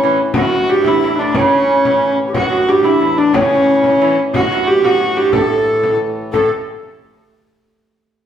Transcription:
Already playing: harmonium A2 E3, hurdy-gurdy C#4
0.02 lute E3, recorder E4
0.34 lute F#2, recorder F#4, frame drum
0.38 recorder E4, hurdy-gurdy F#4
0.47 recorder F#4
0.68 lute G2, recorder G4, hurdy-gurdy G4
0.82 lute E2, recorder E4, frame drum
0.88 hurdy-gurdy E4
0.99 recorder E4, hurdy-gurdy E4
1.04 lute E2
1.16 recorder D4, hurdy-gurdy D4
1.21 lute D2
1.34 recorder C#4, hurdy-gurdy C#4, frame drum
1.38 lute C#3
1.52 frame drum
1.85 frame drum
2.27 recorder G4
2.33 lute F#2, harmonium A2 E3, recorder F#4, hurdy-gurdy F#4, frame drum
2.50 lute F#2
2.66 lute G2, recorder G4, hurdy-gurdy G4
2.83 lute E2, hurdy-gurdy E4, recorder E4, frame drum
3.01 lute E2
3.17 recorder D4, hurdy-gurdy D4
3.33 lute C#3, hurdy-gurdy C#4, recorder C#4, frame drum
3.84 frame drum
4.00 lute E3, recorder E4
4.34 lute F#2, hurdy-gurdy F#4, recorder F#4, frame drum
4.52 lute F#2, recorder F#4
4.67 hurdy-gurdy G4, recorder G4
4.83 lute F#2, recorder F#4, hurdy-gurdy F#4, frame drum
5.01 recorder F#4
5.17 lute G2, hurdy-gurdy G4
5.33 lute A2, hurdy-gurdy A4, recorder A4, frame drum
5.42 recorder G4
5.47 recorder A4
5.84 frame drum
6.18 frame drum
6.32 lute A2, recorder A4, hurdy-gurdy A4, frame drum

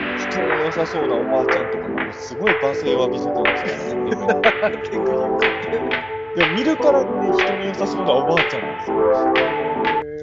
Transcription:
Already playing: analog polysynth G3 B3 D4 F#4, string machine A4 A5, downlifter
0.26 analog polysynth G3 B3 D4 F#4
0.40 fingered electric bass G2
0.51 clap
0.75 fingered electric bass D2
0.89 fingered electric bass G1
1.00 fingered electric bass A1, analog polysynth A3 C4 E4 G4
1.14 fingered electric bass C2
1.38 fingered electric bass G1, analog polysynth A3 C4 E4 G4
1.49 fingered electric bass A1, clap
1.74 fingered electric bass E2
1.87 analog polysynth A3 C4 E4 G4
1.99 clap
2.48 clap
2.72 fingered electric bass A1
2.85 analog polysynth A3 C4 E4 B4
2.97 fingered electric bass G1, analog polysynth G3 B3 D4 F#4
3.10 fingered electric bass B1
3.35 fingered electric bass D2, analog polysynth G3 B3 D4 F#4, shaker
3.46 fingered electric bass G1, clap
3.71 fingered electric bass D2
3.84 analog polysynth G3 B3 D4 F#4
4.19 analog polysynth G3 B3 D4 F#4
4.33 fingered electric bass G2, shaker
4.45 clap
4.69 fingered electric bass D2
4.82 fingered electric bass G1
4.93 fingered electric bass A1, analog polysynth A3 C4 E4 G4
5.07 fingered electric bass C2
5.31 fingered electric bass G1, analog polysynth A3 C4 E4 G4, shaker
5.42 fingered electric bass A1, clap
5.67 fingered electric bass E2
5.80 analog polysynth A3 C4 E4 G4
5.92 clap
6.41 clap
6.65 fingered electric bass A1
6.79 analog polysynth A3 C4 E4 B4
6.90 fingered electric bass G1, analog polysynth G3 B3 D4 F#4, string machine A4 A5
7.03 fingered electric bass B1
7.28 fingered electric bass D2, analog polysynth G3 B3 D4 F#4, shaker
7.39 fingered electric bass G1, clap
7.64 fingered electric bass D2
7.77 analog polysynth G3 B3 D4 F#4
8.02 shaker
8.13 analog polysynth G3 B3 D4 F#4
8.26 fingered electric bass G2, shaker
8.38 clap
8.62 fingered electric bass D2
8.76 fingered electric bass G1
8.87 fingered electric bass A1, analog polysynth A3 C4 E4 G4, shaker
9.00 fingered electric bass C2, shaker
9.24 fingered electric bass G1, analog polysynth A3 C4 E4 G4, shaker
9.36 fingered electric bass A1, clap
9.60 fingered electric bass E2
9.74 analog polysynth A3 C4 E4 G4
9.86 clap

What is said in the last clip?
人の良さそうなおばあちゃんとかがもうすごい罵声を浴びせてましたからね、 天狗に。天狗に向かって。でも見るからにね、人の良さそうなおばあちゃんなんですよ。へぇー。